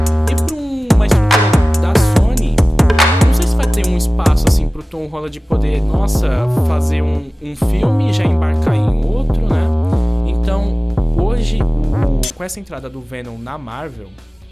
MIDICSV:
0, 0, Header, 1, 3, 480
1, 0, Start_track
1, 0, Tempo, 419580
1, 555, Time_signature, 4, 2, 24, 8
1, 14074, End_track
2, 0, Start_track
2, 0, Title_t, "808-style bass"
2, 0, Program_c, 0, 38
2, 0, Note_on_c, 0, 39, 110
2, 526, Note_off_c, 0, 39, 0
2, 1035, Note_on_c, 0, 32, 109
2, 1265, Note_off_c, 0, 32, 0
2, 1274, Note_on_c, 0, 44, 106
2, 1735, Note_off_c, 0, 44, 0
2, 1755, Note_on_c, 0, 39, 110
2, 2216, Note_off_c, 0, 39, 0
2, 2235, Note_on_c, 0, 44, 109
2, 2465, Note_off_c, 0, 44, 0
2, 2475, Note_on_c, 0, 27, 112
2, 2936, Note_off_c, 0, 27, 0
2, 2956, Note_on_c, 0, 27, 108
2, 3186, Note_off_c, 0, 27, 0
2, 3194, Note_on_c, 0, 39, 108
2, 3555, Note_on_c, 0, 42, 101
2, 3572, Note_off_c, 0, 39, 0
2, 3669, Note_off_c, 0, 42, 0
2, 3675, Note_on_c, 0, 34, 112
2, 4829, Note_off_c, 0, 34, 0
2, 4875, Note_on_c, 0, 27, 113
2, 5105, Note_off_c, 0, 27, 0
2, 5114, Note_on_c, 0, 27, 104
2, 5345, Note_off_c, 0, 27, 0
2, 6315, Note_on_c, 0, 32, 110
2, 6775, Note_off_c, 0, 32, 0
2, 6795, Note_on_c, 0, 32, 104
2, 7025, Note_off_c, 0, 32, 0
2, 7035, Note_on_c, 0, 32, 108
2, 7275, Note_on_c, 0, 47, 100
2, 7292, Note_off_c, 0, 32, 0
2, 7503, Note_off_c, 0, 47, 0
2, 7515, Note_on_c, 0, 39, 105
2, 8206, Note_off_c, 0, 39, 0
2, 8715, Note_on_c, 0, 32, 104
2, 8945, Note_off_c, 0, 32, 0
2, 8955, Note_on_c, 0, 44, 102
2, 9416, Note_off_c, 0, 44, 0
2, 9434, Note_on_c, 0, 39, 109
2, 9895, Note_off_c, 0, 39, 0
2, 9914, Note_on_c, 0, 44, 103
2, 10145, Note_off_c, 0, 44, 0
2, 10154, Note_on_c, 0, 27, 108
2, 10615, Note_off_c, 0, 27, 0
2, 10634, Note_on_c, 0, 27, 106
2, 10865, Note_off_c, 0, 27, 0
2, 10874, Note_on_c, 0, 39, 107
2, 11234, Note_on_c, 0, 42, 99
2, 11251, Note_off_c, 0, 39, 0
2, 11348, Note_off_c, 0, 42, 0
2, 11354, Note_on_c, 0, 34, 108
2, 12509, Note_off_c, 0, 34, 0
2, 12554, Note_on_c, 0, 27, 106
2, 12785, Note_off_c, 0, 27, 0
2, 12794, Note_on_c, 0, 27, 106
2, 13255, Note_off_c, 0, 27, 0
2, 13274, Note_on_c, 0, 27, 109
2, 13635, Note_on_c, 0, 46, 98
2, 13652, Note_off_c, 0, 27, 0
2, 13749, Note_off_c, 0, 46, 0
2, 13754, Note_on_c, 0, 27, 104
2, 13985, Note_off_c, 0, 27, 0
2, 14074, End_track
3, 0, Start_track
3, 0, Title_t, "Drums"
3, 74, Note_on_c, 9, 42, 72
3, 189, Note_off_c, 9, 42, 0
3, 314, Note_on_c, 9, 37, 61
3, 314, Note_on_c, 9, 42, 45
3, 429, Note_off_c, 9, 37, 0
3, 429, Note_off_c, 9, 42, 0
3, 434, Note_on_c, 9, 42, 72
3, 549, Note_off_c, 9, 42, 0
3, 555, Note_on_c, 9, 42, 71
3, 670, Note_off_c, 9, 42, 0
3, 1033, Note_on_c, 9, 42, 63
3, 1036, Note_on_c, 9, 36, 107
3, 1148, Note_off_c, 9, 42, 0
3, 1150, Note_off_c, 9, 36, 0
3, 1274, Note_on_c, 9, 36, 106
3, 1274, Note_on_c, 9, 42, 84
3, 1388, Note_off_c, 9, 42, 0
3, 1389, Note_off_c, 9, 36, 0
3, 1514, Note_on_c, 9, 39, 120
3, 1515, Note_on_c, 9, 42, 89
3, 1629, Note_off_c, 9, 39, 0
3, 1630, Note_off_c, 9, 42, 0
3, 1755, Note_on_c, 9, 36, 92
3, 1756, Note_on_c, 9, 42, 72
3, 1869, Note_off_c, 9, 36, 0
3, 1870, Note_off_c, 9, 42, 0
3, 1995, Note_on_c, 9, 42, 72
3, 2109, Note_off_c, 9, 42, 0
3, 2233, Note_on_c, 9, 46, 75
3, 2235, Note_on_c, 9, 36, 99
3, 2235, Note_on_c, 9, 37, 90
3, 2347, Note_off_c, 9, 46, 0
3, 2349, Note_off_c, 9, 37, 0
3, 2350, Note_off_c, 9, 36, 0
3, 2474, Note_on_c, 9, 42, 70
3, 2475, Note_on_c, 9, 36, 117
3, 2589, Note_off_c, 9, 36, 0
3, 2589, Note_off_c, 9, 42, 0
3, 2715, Note_on_c, 9, 42, 83
3, 2830, Note_off_c, 9, 42, 0
3, 2953, Note_on_c, 9, 42, 69
3, 2955, Note_on_c, 9, 36, 106
3, 3068, Note_off_c, 9, 42, 0
3, 3070, Note_off_c, 9, 36, 0
3, 3194, Note_on_c, 9, 36, 103
3, 3194, Note_on_c, 9, 42, 88
3, 3308, Note_off_c, 9, 42, 0
3, 3309, Note_off_c, 9, 36, 0
3, 3316, Note_on_c, 9, 37, 97
3, 3430, Note_off_c, 9, 37, 0
3, 3434, Note_on_c, 9, 39, 122
3, 3435, Note_on_c, 9, 42, 86
3, 3548, Note_off_c, 9, 39, 0
3, 3549, Note_off_c, 9, 42, 0
3, 3675, Note_on_c, 9, 36, 91
3, 3675, Note_on_c, 9, 42, 78
3, 3789, Note_off_c, 9, 36, 0
3, 3790, Note_off_c, 9, 42, 0
3, 3914, Note_on_c, 9, 42, 71
3, 4028, Note_off_c, 9, 42, 0
3, 4154, Note_on_c, 9, 37, 61
3, 4154, Note_on_c, 9, 42, 44
3, 4268, Note_off_c, 9, 37, 0
3, 4268, Note_off_c, 9, 42, 0
3, 4274, Note_on_c, 9, 42, 76
3, 4389, Note_off_c, 9, 42, 0
3, 4394, Note_on_c, 9, 42, 72
3, 4509, Note_off_c, 9, 42, 0
3, 4873, Note_on_c, 9, 42, 63
3, 4875, Note_on_c, 9, 36, 108
3, 4987, Note_off_c, 9, 42, 0
3, 4990, Note_off_c, 9, 36, 0
3, 5113, Note_on_c, 9, 42, 84
3, 5114, Note_on_c, 9, 36, 106
3, 5228, Note_off_c, 9, 42, 0
3, 5229, Note_off_c, 9, 36, 0
3, 13995, Note_on_c, 9, 42, 67
3, 13995, Note_on_c, 9, 49, 95
3, 14074, Note_off_c, 9, 42, 0
3, 14074, Note_off_c, 9, 49, 0
3, 14074, End_track
0, 0, End_of_file